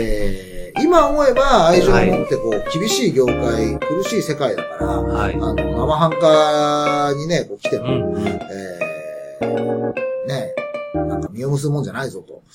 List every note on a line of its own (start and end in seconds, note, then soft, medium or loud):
0.76 0.98 G5 medium
0.99 1.14 E5 medium
1.14 1.36 F5 loud
1.36 1.51 D#5 loud
1.51 1.74 D5 medium
1.73 2.23 C3 medium
1.73 2.24 G3 medium
1.73 2.24 A#3 medium
1.73 2.24 D4 medium
1.73 2.24 D#4 medium
1.73 1.90 C5 loud
1.90 2.13 A#4 medium
2.13 2.29 D5 loud
2.29 2.51 C5 medium
2.52 2.65 D#5 loud
2.66 2.89 C#5 medium
2.90 2.98 G4 medium
3.27 3.77 D2 medium
3.27 3.77 D3 medium
3.27 3.77 C4 medium
3.27 3.77 F4 medium
3.27 3.77 G#4 medium
3.27 3.77 D5 loud
3.82 4.05 C5 medium
4.05 4.54 D5 loud
4.58 4.93 D5 medium
4.80 5.30 C2 medium
4.80 5.30 G2 medium
4.80 5.30 D#3 medium
4.80 5.31 D4 medium
4.80 5.31 F4 medium
4.80 5.30 A#4 medium
5.33 5.91 C2 medium
5.33 5.91 G2 medium
5.33 5.91 D3 medium
5.33 5.91 D#3 medium
5.33 5.92 F4 medium
5.33 5.91 A#4 medium
5.58 6.07 D#5 medium
6.12 6.33 C5 medium
6.34 6.83 C#5 medium
6.86 7.22 C#5 medium
7.65 8.23 D#5 medium
7.88 8.38 F2 medium
7.88 8.38 F3 medium
7.88 8.38 G#3 medium
7.88 8.38 D#4 medium
7.88 8.38 G4 medium
8.26 8.40 F5 loud
8.41 8.99 F5 loud
8.81 9.39 D#5 medium
9.41 9.91 A#2 medium
9.41 9.91 A#3 medium
9.41 9.91 C#4 medium
9.41 9.91 D4 medium
9.41 9.91 F#4 medium
9.41 9.91 G#4 medium
9.41 9.56 F5 loud
9.57 10.15 F#5 loud
9.97 10.54 C5 medium
10.57 10.70 D5 medium
10.74 11.27 D5 medium
10.94 11.27 D#2 medium
10.94 11.27 D#3 medium
10.94 11.27 D4 medium
10.94 11.27 F4 medium
10.94 11.27 G4 medium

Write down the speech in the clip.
えー今思えば愛情を持ってこう、厳しい業界、苦しい世界だから、はい。あの、生半可にね、こう来ても、うんうん。えー、ね、なんか実を結ぶもんじゃないぞと。